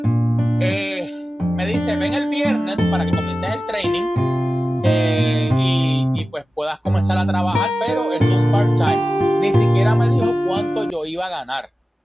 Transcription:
0.04 0.70 A#2 medium
0.39 1.73 D4 soft
0.71 muted steel-string acoustic guitar stroke medium
1.40 2.08 F2 medium
1.74 2.78 D4 medium
2.09 muted steel-string acoustic guitar stroke medium
2.45 2.75 A3 soft
2.78 3.47 F2 medium
2.78 3.12 A4 medium
3.13 3.82 A4 medium
3.48 muted steel-string acoustic guitar stroke medium
3.84 4.16 F4 medium
4.16 4.83 C3 medium
4.16 5.51 F4 medium
4.83 5.17 A2 medium
4.83 5.51 D#4 medium
5.17 5.50 A#2 medium
5.50 6.17 C3 medium
6.18 muted steel-string acoustic guitar stroke medium
6.85 7.52 G2 medium
7.53 8.21 A#4 loud
7.53 muted steel-string acoustic guitar stroke medium
7.88 8.16 D#4 soft
8.20 8.85 A#2 medium
8.20 10.90 D3 medium
8.20 10.56 D4 medium
8.20 8.52 F4 medium
8.20 8.86 A4 medium
8.54 9.19 F4 soft
8.86 10.21 G4 medium
8.86 muted steel-string acoustic guitar stroke medium
9.20 9.53 F4 soft
9.54 10.20 A#2 medium
9.54 10.20 F4 medium
10.21 10.89 F4 medium
10.21 muted steel-string acoustic guitar stroke medium
10.56 10.90 D4 soft

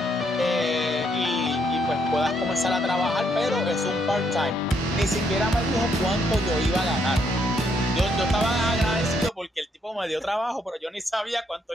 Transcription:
0.00 0.21 B2 loud
0.00 0.22 F#3 loud
0.00 0.23 B3 loud
0.00 0.19 D#5 loud
0.21 0.40 B2 loud
0.21 0.41 F#3 loud
0.21 0.42 B3 loud
0.21 0.62 D5 medium
0.42 0.60 B2 loud
0.42 0.61 F#3 loud
0.42 0.63 B3 loud
0.62 0.81 B2 loud
0.62 0.82 F#3 loud
0.62 0.83 B3 loud
0.62 1.05 D#5 loud
0.82 1.01 B2 medium
0.82 1.02 F#3 medium
0.82 1.03 B3 loud
1.02 1.22 B2 loud
1.02 1.22 F#3 loud
1.02 1.24 B3 loud
1.02 1.25 F#5 loud
1.23 1.43 B2 medium
1.23 1.43 F#3 medium
1.23 4.74 B3 loud
1.23 1.46 A5 loud
1.43 1.63 E2 loud
1.43 1.63 B2 loud
1.43 1.63 E3 loud
1.43 2.06 G5 loud
1.64 1.83 E2 medium
1.64 1.84 B2 loud
1.64 1.84 E3 loud
1.84 2.04 E2 loud
1.84 2.04 B2 loud
1.84 2.05 E3 loud
2.05 2.24 E2 loud
2.05 2.25 B2 loud
2.05 2.26 E3 loud
2.05 2.25 G5 medium
2.25 2.45 E2 medium
2.25 2.46 B2 loud
2.25 2.47 E3 loud
2.25 2.86 E5 loud
2.46 2.66 E2 medium
2.46 2.66 B2 loud
2.46 2.67 E3 loud
2.67 2.87 E2 loud
2.67 2.87 B2 loud
2.67 2.88 E3 loud
2.87 3.07 E2 loud
2.87 3.07 B2 medium
2.87 3.07 E3 loud
2.87 3.05 E5 medium
3.06 3.28 G2 medium
3.06 3.29 D3 loud
3.06 3.30 G3 loud
3.06 3.49 D5 loud
3.29 3.47 G2 loud
3.29 3.48 D3 loud
3.29 3.50 G3 loud
3.49 3.68 G2 loud
3.49 3.68 D3 loud
3.49 3.70 G3 loud
3.49 4.47 B4 medium
3.69 3.87 G2 loud
3.69 3.89 D3 loud
3.69 3.89 G3 loud
3.88 4.08 G2 medium
3.88 4.08 D3 loud
3.88 4.09 G3 loud
4.09 4.28 G2 loud
4.09 4.28 D3 loud
4.09 4.29 G3 loud
4.29 4.49 G2 loud
4.29 4.50 D3 loud
4.29 4.50 G3 loud
4.50 4.69 G2 medium
4.50 4.70 D3 medium
4.50 4.70 G3 loud
4.69 4.88 E1 medium
4.69 4.89 E2 medium
4.69 4.90 B2 loud
4.69 4.90 E3 loud
4.69 kick loud
4.69 crash medium
4.90 5.09 E1 medium
4.90 5.09 E2 loud
4.90 5.10 B2 loud
4.90 5.10 E3 loud
5.02 kick loud
5.02 snare soft
5.11 5.46 E1 loud
5.11 5.30 E2 loud
5.11 5.30 B2 loud
5.11 5.31 E3 loud
5.11 snare loud
5.11 crash medium
5.31 5.51 E2 loud
5.31 5.51 B2 loud
5.31 5.52 E3 loud
5.52 5.87 E1 loud
5.52 5.71 E2 loud
5.52 5.72 B2 loud
5.52 5.72 E3 loud
5.52 kick loud
5.52 crash medium
5.72 5.92 E2 medium
5.72 5.93 B2 loud
5.72 5.93 E3 loud
5.93 6.11 E1 loud
5.93 6.12 E2 loud
5.93 6.13 B2 loud
5.93 6.13 E3 loud
5.93 snare loud
5.93 crash medium
6.13 6.31 A1 medium
6.13 6.33 E2 loud
6.13 6.33 B2 medium
6.13 6.34 E3 loud
6.34 6.68 B1 loud
6.34 6.53 B2 loud
6.34 6.54 F#3 loud
6.34 6.55 B3 loud
6.34 kick loud
6.34 crash medium
6.54 6.73 B2 medium
6.54 6.74 F#3 medium
6.54 6.76 B3 loud
6.65 kick medium
6.75 6.93 B1 loud
6.75 6.95 B2 loud
6.75 6.96 F#3 loud
6.75 6.97 B3 loud
6.75 snare loud
6.75 crash medium
6.95 7.13 F#2 medium
6.95 7.15 B2 loud
6.95 7.16 F#3 loud
6.95 7.17 B3 loud
7.16 7.50 B1 loud
7.16 7.35 B2 loud
7.16 7.36 F#3 loud
7.16 7.38 B3 loud
7.16 kick loud
7.16 crash medium
7.37 7.55 B2 loud
7.37 7.56 F#3 medium
7.37 7.58 B3 loud
7.37 7.57 B5 loud
7.56 7.92 B1 medium
7.56 7.77 B2 loud
7.56 7.78 F#3 loud
7.56 7.79 B3 loud
7.56 8.00 A5 loud
7.56 snare loud
7.56 crash medium
7.78 7.98 B2 medium
7.78 7.98 F#3 loud
7.78 9.29 B3 medium
7.99 8.16 E1 loud
7.99 8.17 E2 loud
7.99 8.18 B2 loud
7.99 8.19 E3 loud
7.99 8.42 G5 loud
7.99 kick loud
7.99 crash medium
8.19 8.36 E1 loud
8.19 8.38 E2 loud
8.19 8.38 B2 loud
8.19 8.39 E3 loud
8.30 kick loud
8.39 8.74 E1 loud
8.39 8.58 E2 loud
8.39 8.59 B2 loud
8.39 8.60 E3 loud
8.39 snare loud
8.39 crash medium
8.44 8.84 E5 loud
8.60 8.79 E2 loud
8.60 8.80 B2 loud
8.60 8.80 E3 loud
8.80 9.15 E1 loud
8.80 9.00 E2 medium
8.80 9.01 B2 loud
8.80 9.02 E3 loud
8.80 9.03 B4 medium
8.80 kick loud
8.80 crash medium
9.01 9.20 E2 medium
9.01 9.21 B2 loud
9.01 9.22 E3 loud
9.01 9.24 D5 loud
9.21 9.29 E1 loud
9.21 9.29 E2 loud
9.21 9.29 B2 loud
9.21 9.29 E3 loud
9.21 snare loud
9.21 crash medium
9.25 9.29 E5 medium

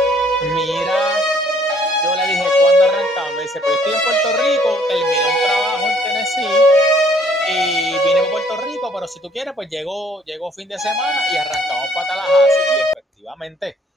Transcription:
0.00 0.67 B4 medium
0.73 0.96 C#5 medium
0.95 1.45 D#5 medium
1.47 1.68 D#5 medium
1.70 2.19 G#5 medium
2.18 2.40 F#5 medium
2.43 2.81 C#5 medium
2.83 2.89 B4 medium
2.92 3.39 A#4 medium
3.63 3.83 C#5 medium
3.87 4.09 E5 loud
4.12 4.34 D#5 medium
4.36 4.57 C#5 medium
4.60 5.79 B4 medium
5.04 5.26 G#5 medium
5.26 5.74 F#5 loud
5.75 6.45 F#5 medium
6.46 6.69 C#5 medium
6.69 7.17 D#5 medium
7.18 7.41 E5 medium
7.42 7.92 F#5 loud
7.92 8.14 C#5 medium
8.15 8.70 B4 medium
10.78 11.00 G#5 medium
11.02 11.47 F#5 medium
11.50 12.19 F#5 medium
12.23 12.46 C#5 medium
12.46 12.91 D#5 medium

